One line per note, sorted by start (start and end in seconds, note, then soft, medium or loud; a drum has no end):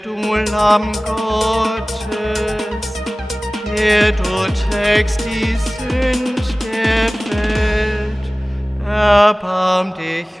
0.23 0.33 A#4 medium
0.23 snare soft
0.23 shaker soft
0.35 0.43 C2 medium
0.35 0.46 D#5 medium
0.47 0.55 C2 loud
0.47 0.58 A#4 loud
0.47 open hi-hat loud
0.47 shaker medium
0.59 0.66 G1 medium
0.59 0.70 G5 medium
0.59 shaker soft
0.70 0.76 A#4 loud
0.70 snare medium
0.70 shaker soft
0.82 0.90 C2 medium
0.82 0.91 A#5 loud
0.94 1.02 C2 loud
0.94 1.03 A#4 medium
0.94 open hi-hat loud
0.94 shaker medium
1.06 1.13 C2 medium
1.06 1.15 D#5 loud
1.06 shaker soft
1.17 1.27 A#4 medium
1.17 snare medium
1.17 shaker soft
1.30 1.37 C2 medium
1.30 1.41 G5 medium
1.41 1.49 C2 medium
1.41 1.53 A#4 loud
1.41 open hi-hat loud
1.41 shaker medium
1.53 1.61 C2 medium
1.53 1.64 A#5 loud
1.53 shaker soft
1.65 1.70 A#4 loud
1.65 snare medium
1.65 shaker soft
1.77 1.84 C2 medium
1.77 1.86 D#5 loud
1.88 1.96 C2 medium
1.88 1.98 A#4 medium
1.88 open hi-hat loud
1.88 shaker medium
2.00 2.08 C2 medium
2.00 2.06 G5 medium
2.00 shaker soft
2.12 2.22 A#4 medium
2.12 snare medium
2.12 shaker soft
2.24 2.32 C2 medium
2.24 2.35 D#5 medium
2.35 2.44 C2 loud
2.35 2.47 A#4 loud
2.35 open hi-hat loud
2.35 shaker medium
2.48 2.55 G1 medium
2.48 2.59 G5 medium
2.48 shaker soft
2.59 2.65 A#4 loud
2.59 snare medium
2.59 shaker soft
2.71 2.79 C2 medium
2.71 2.80 A#5 medium
2.83 2.91 C2 medium
2.83 2.92 A#4 medium
2.83 open hi-hat loud
2.83 shaker medium
2.95 3.02 C2 loud
2.95 3.04 D#5 loud
2.95 shaker soft
3.06 3.16 A#4 medium
3.06 snare medium
3.06 shaker soft
3.19 3.26 C2 medium
3.19 3.29 G5 medium
3.30 3.38 C2 medium
3.30 3.42 A#4 loud
3.30 open hi-hat loud
3.30 shaker medium
3.42 3.50 C2 medium
3.42 3.53 A#5 loud
3.42 shaker soft
3.54 3.59 A#4 loud
3.54 snare medium
3.54 shaker soft
3.66 3.73 C2 medium
3.66 3.75 D#5 loud
3.77 3.85 C2 loud
3.77 3.87 A#4 medium
3.77 open hi-hat loud
3.77 shaker medium
3.90 3.97 C2 medium
3.90 3.95 G5 medium
3.90 shaker soft
4.01 4.11 A#4 medium
4.01 kick loud
4.01 snare medium
4.01 shaker soft
4.13 4.21 G#1 medium
4.13 4.24 D#5 medium
4.25 4.33 G#1 loud
4.25 4.36 A#4 loud
4.25 snare medium
4.25 open hi-hat loud
4.25 shaker medium
4.37 4.44 G#2 loud
4.37 4.48 G#5 medium
4.37 shaker soft
4.48 4.54 A#4 loud
4.48 kick loud
4.48 snare medium
4.48 shaker soft
4.60 4.68 G#1 medium
4.60 4.69 A#5 loud
4.72 4.80 G#1 loud
4.72 4.81 A#4 medium
4.72 snare medium
4.72 open hi-hat loud
4.72 shaker medium
4.84 4.91 G#1 medium
4.84 4.93 D#5 loud
4.84 shaker soft
4.95 5.05 A#4 medium
4.95 kick loud
4.95 snare medium
4.95 shaker soft
5.08 5.15 G#1 medium
5.08 5.18 G#5 medium
5.19 5.27 G#1 loud
5.19 5.31 A#4 loud
5.19 snare medium
5.19 open hi-hat loud
5.19 shaker medium
5.31 5.39 G#1 medium
5.31 5.42 A#5 loud
5.31 shaker soft
5.43 5.48 A#4 loud
5.43 kick loud
5.43 snare medium
5.43 shaker soft
5.55 5.62 G#1 medium
5.55 5.64 D#5 loud
5.66 5.74 G#1 loud
5.66 5.76 A#4 medium
5.66 snare medium
5.66 open hi-hat loud
5.66 shaker medium
5.78 5.86 G#1 medium
5.78 5.84 G#5 medium
5.78 shaker soft
5.90 kick loud
5.90 snare loud
5.90 shaker soft
6.02 snare medium
6.13 snare loud
6.13 open hi-hat loud
6.13 shaker medium
6.26 snare medium
6.26 shaker soft
6.37 kick loud
6.37 snare loud
6.37 shaker soft
6.49 snare medium
6.61 snare loud
6.61 open hi-hat loud
6.61 shaker medium
6.73 snare medium
6.73 shaker soft
6.84 kick loud
6.84 snare loud
6.84 shaker soft
6.90 snare medium
6.97 snare medium
7.02 snare medium
7.08 snare loud
7.08 open hi-hat loud
7.08 shaker medium
7.14 snare medium
7.20 snare medium
7.20 shaker soft
7.26 snare medium
7.32 kick loud
7.32 snare loud
7.32 shaker soft
7.38 snare loud
7.44 snare medium
7.50 snare medium
7.55 9.17 C2 medium
7.55 7.99 A#4 loud
7.55 kick loud
7.55 crash medium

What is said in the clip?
du Lamm Gottes, der du trägst die Sünd der Welt, erbarm dich